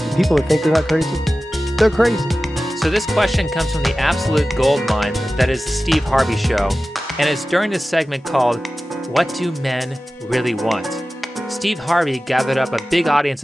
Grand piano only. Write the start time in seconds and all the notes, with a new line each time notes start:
Already playing: F3 C#4 D#4
0.00 B4
0.63 F3 C#4 D#4 B4
0.89 F3 C#4 D#4 B4
1.01 F3 C#4 D#4 B4
2.05 F3 C#4 D#4 B4
2.30 F3 C#4 D#4 B4
2.56 F3 C#4 D#4 C#5
3.08 G#3 B3 F#4 A#4
4.11 G#3 B3 F#4 B4
4.76 G#3 B3 F#4 A#4
5.02 G#3 B3 F#4 A#4
5.14 G#3 B3 F#4 A#4
6.18 G#3 B3 F#4 A#4
6.44 G#3 B3 F#4 A#4
7.21 F3 C#4 D#4 C#5
8.25 F3 C#4 D#4 B4
8.90 F3 C#4 D#4 B4
9.16 F3 C#4 D#4 B4
9.28 F3 C#4 D#4 B4
10.32 F3 C#4 D#4 B4
10.58 F3 C#4 D#4 B4
10.84 F3 C#4 D#4 C#5
11.35 G#3 B3 F#4 A#4
12.38 G#3 B3 F#4 A#4
13.04 G#3 B3 F#4 A#4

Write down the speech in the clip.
The people that think they're not crazy, they're crazy. So this question comes from the absolute gold mine that is the Steve Harvey Show, and is during this segment called What Do Men Really Want? Steve Harvey gathered up a big audience